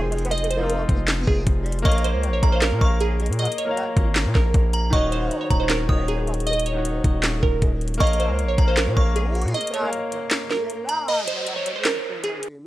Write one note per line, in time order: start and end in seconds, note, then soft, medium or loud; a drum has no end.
0.00 0.85 F1 loud
0.00 0.57 F3 medium
0.00 0.59 C4 medium
0.00 0.61 D#4 medium
0.00 0.29 G#4 medium
0.00 1.87 G#4 loud
0.00 impact medium
0.12 closed hi-hat medium
0.18 closed hi-hat medium
0.25 closed hi-hat medium
0.31 0.47 D#5 loud
0.31 closed hi-hat medium
0.38 closed hi-hat medium
0.44 closed hi-hat medium
0.50 1.23 C5 medium
0.50 closed hi-hat medium
0.57 1.11 F3 medium
0.57 1.12 C4 medium
0.57 1.13 D#4 medium
0.63 1.14 F4 medium
0.70 closed hi-hat medium
0.89 1.26 F1 loud
0.89 kick medium
0.89 closed hi-hat medium
1.08 snare loud
1.08 clap loud
1.08 closed hi-hat medium
1.27 1.46 F1 loud
1.27 1.82 G#4 medium
1.27 kick medium
1.47 1.84 F1 loud
1.47 kick loud
1.47 closed hi-hat medium
1.66 closed hi-hat medium
1.72 closed hi-hat medium
1.79 2.30 A#3 loud
1.79 closed hi-hat medium
1.84 2.15 A#1 loud
1.84 2.31 A#4 medium
1.84 2.31 C#5 medium
1.84 2.01 D#5 loud
1.84 2.32 F5 loud
1.84 2.39 C#6 loud
1.84 kick loud
1.84 closed hi-hat medium
1.92 closed hi-hat medium
1.98 closed hi-hat medium
2.04 2.31 C5 medium
2.04 closed hi-hat medium
2.14 2.30 C#2 loud
2.23 closed hi-hat medium
2.28 2.42 A#1 loud
2.33 2.49 C#5 medium
2.43 2.73 A#1 loud
2.43 2.79 A#5 medium
2.43 kick medium
2.43 closed hi-hat medium
2.50 2.71 A#3 medium
2.50 2.72 A#4 medium
2.50 2.61 C5 medium
2.50 2.73 C#5 medium
2.55 2.74 F5 medium
2.62 2.98 A#4 medium
2.62 snare loud
2.62 clap loud
2.62 closed hi-hat medium
2.72 2.81 A#2 loud
2.78 3.31 A#1 loud
2.78 3.32 A#3 medium
2.78 3.33 A#4 medium
2.78 3.34 C#5 medium
2.78 3.00 C#6 medium
2.78 kick medium
2.84 3.35 F5 medium
3.00 3.37 G#4 medium
3.00 closed hi-hat medium
3.20 closed hi-hat medium
3.26 3.48 A#2 loud
3.26 closed hi-hat medium
3.33 closed hi-hat medium
3.39 3.55 D#5 loud
3.39 closed hi-hat medium
3.45 closed hi-hat medium
3.52 closed hi-hat medium
3.58 4.31 C#5 medium
3.58 closed hi-hat medium
3.65 4.19 A#3 medium
3.65 4.20 A#4 medium
3.65 4.21 C#5 medium
3.71 4.22 F5 medium
3.77 closed hi-hat medium
3.97 4.27 G#1 loud
3.97 kick medium
3.97 closed hi-hat medium
4.15 snare loud
4.15 clap loud
4.15 closed hi-hat medium
4.25 4.35 A#2 loud
4.35 4.54 A#1 loud
4.35 4.89 A#4 medium
4.35 kick loud
4.35 snare medium
4.54 4.91 A#1 loud
4.54 kick loud
4.54 closed hi-hat medium
4.73 4.92 A#5 medium
4.73 closed hi-hat medium
4.90 5.30 D#1 loud
4.90 5.37 D#3 loud
4.90 5.38 D#4 medium
4.90 5.39 F#4 loud
4.90 5.09 D#5 loud
4.90 5.47 C#6 loud
4.90 kick loud
4.90 closed hi-hat medium
4.96 5.40 C#5 loud
5.12 5.39 C5 medium
5.12 closed hi-hat medium
5.31 closed hi-hat medium
5.41 5.57 C#5 medium
5.50 5.87 D#1 loud
5.50 5.87 A#5 medium
5.50 kick medium
5.50 closed hi-hat medium
5.57 5.78 D#3 medium
5.57 5.79 D#4 medium
5.57 5.80 F#4 medium
5.57 5.68 C5 medium
5.63 5.81 C#5 medium
5.69 6.06 A#4 medium
5.69 snare loud
5.69 clap loud
5.69 closed hi-hat medium
5.86 7.00 D#1 loud
5.86 6.40 D#3 medium
5.86 6.41 D#4 medium
5.86 6.42 F#4 medium
5.86 6.07 D#6 medium
5.86 kick loud
5.92 6.43 C#5 medium
6.08 6.44 G#4 medium
6.08 closed hi-hat medium
6.27 closed hi-hat medium
6.34 closed hi-hat medium
6.40 closed hi-hat medium
6.47 6.63 D#5 loud
6.47 closed hi-hat medium
6.53 closed hi-hat medium
6.59 closed hi-hat medium
6.66 7.39 C#5 medium
6.66 closed hi-hat medium
6.73 7.27 D#3 medium
6.73 7.27 D#4 medium
6.73 7.28 F#4 medium
6.78 7.29 C#5 medium
6.85 closed hi-hat medium
7.04 7.41 D#1 loud
7.04 kick loud
7.04 closed hi-hat medium
7.23 snare loud
7.23 clap loud
7.23 closed hi-hat medium
7.43 7.61 D#1 loud
7.43 7.97 A#4 medium
7.43 kick medium
7.62 7.99 D#1 loud
7.62 kick loud
7.62 closed hi-hat medium
7.81 closed hi-hat medium
7.88 closed hi-hat medium
7.94 8.45 A#3 medium
7.94 closed hi-hat medium
8.00 8.31 A#1 loud
8.00 8.46 A#4 medium
8.00 8.47 C#5 loud
8.00 8.17 D#5 loud
8.00 8.48 F5 loud
8.00 8.55 C#6 loud
8.00 kick loud
8.00 closed hi-hat medium
8.07 closed hi-hat medium
8.13 closed hi-hat medium
8.20 8.47 C5 medium
8.20 closed hi-hat medium
8.29 8.45 C#2 loud
8.39 closed hi-hat medium
8.44 8.57 A#1 loud
8.48 8.65 C#5 medium
8.58 8.89 A#1 loud
8.58 8.94 A#5 medium
8.58 kick medium
8.58 closed hi-hat medium
8.65 8.86 A#3 medium
8.65 8.87 A#4 medium
8.65 8.76 C5 medium
8.65 8.88 C#5 medium
8.71 8.89 F5 medium
8.77 9.14 A#4 medium
8.77 snare loud
8.77 clap loud
8.77 closed hi-hat medium
8.87 8.96 A#2 loud
8.94 9.46 A#1 loud
8.94 9.48 A#3 medium
8.94 9.49 A#4 medium
8.94 9.50 C#5 medium
8.94 9.15 C#6 medium
8.94 kick loud
8.99 9.50 F5 medium
9.16 9.52 G#4 medium
9.16 closed hi-hat medium
9.35 closed hi-hat medium
9.42 9.54 A#2 loud
9.42 closed hi-hat medium
9.48 closed hi-hat medium
9.54 9.71 D#5 loud
9.54 closed hi-hat medium
9.61 closed hi-hat medium
9.67 closed hi-hat medium
9.74 10.47 C#5 medium
9.74 closed hi-hat medium
9.80 10.34 A#3 medium
9.80 10.35 A#4 medium
9.80 10.36 C#5 medium
9.86 10.37 F5 medium
9.93 closed hi-hat medium
10.12 closed hi-hat medium
10.31 snare loud
10.31 clap loud
10.31 closed hi-hat medium
10.51 11.05 A#4 medium
10.51 snare medium
10.70 closed hi-hat medium
10.89 11.07 A#5 medium
10.89 closed hi-hat medium
11.08 11.25 D#5 loud
11.08 closed hi-hat medium
11.08 downlifter medium
11.28 11.55 C5 medium
11.28 closed hi-hat medium
11.47 closed hi-hat medium
11.56 11.72 C#5 medium
11.66 closed hi-hat medium
11.76 11.84 C5 medium
11.85 12.21 A#4 loud
11.85 snare loud
11.85 clap loud
11.85 closed hi-hat medium
12.24 12.49 G#4 medium
12.24 closed hi-hat medium
12.43 closed hi-hat medium